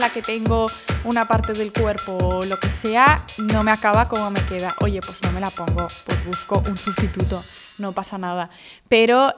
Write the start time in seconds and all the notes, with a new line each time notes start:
0.02 clap, closed hi-hat
0.13 closed hi-hat
0.24 open hi-hat, ride, high woodblock
0.35 closed hi-hat
0.46 kick, closed hi-hat
0.57 closed hi-hat
0.68 open hi-hat, high woodblock
0.78 closed hi-hat
0.89 kick, clap, closed hi-hat, high woodblock
1.00 closed hi-hat
1.11 open hi-hat
1.22 closed hi-hat, high woodblock
1.33 kick, closed hi-hat
1.44 closed hi-hat, high woodblock
1.54 open hi-hat
1.65 closed hi-hat
1.76 kick, clap, closed hi-hat, high woodblock
1.87 closed hi-hat
1.98 open hi-hat, high woodblock
2.09 closed hi-hat
2.20 kick, closed hi-hat
2.31 closed hi-hat, high woodblock
2.41 open hi-hat
2.52 closed hi-hat, high woodblock
2.63 kick, clap, closed hi-hat
2.74 closed hi-hat
2.85 open hi-hat, high woodblock
2.96 closed hi-hat
3.07 kick, closed hi-hat, high woodblock
3.18 closed hi-hat
3.28 open hi-hat
3.39 closed hi-hat, high woodblock
3.50 kick, clap, closed hi-hat
3.61 closed hi-hat, high woodblock
3.72 open hi-hat
3.83 closed hi-hat
3.94 kick, closed hi-hat, high woodblock
4.05 closed hi-hat
4.15 open hi-hat, high woodblock
4.26 closed hi-hat
4.37 kick, clap, closed hi-hat
4.48 closed hi-hat, high woodblock
4.59 open hi-hat
4.70 closed hi-hat, high woodblock
4.81 kick, closed hi-hat
4.92 closed hi-hat
5.02 open hi-hat, high woodblock
5.13 closed hi-hat
5.24 kick, clap, closed hi-hat, high woodblock
5.35 closed hi-hat
5.46 open hi-hat
5.57 closed hi-hat, high woodblock
5.68 kick, closed hi-hat
5.78 closed hi-hat, high woodblock
5.89 open hi-hat
6.00 closed hi-hat
6.11 kick, clap, closed hi-hat, high woodblock
6.22 closed hi-hat
6.33 open hi-hat, high woodblock
6.44 closed hi-hat
6.55 kick, closed hi-hat
6.65 clap, closed hi-hat, high woodblock
6.76 open hi-hat
6.87 closed hi-hat, high woodblock
6.98 kick, clap, closed hi-hat
7.09 closed hi-hat
7.20 kick, crash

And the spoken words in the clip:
la que tengo una parte del cuerpo o lo que sea, no me acaba como me queda. Oye, pues no me la pongo, pues busco un sustituto, no pasa nada. Pero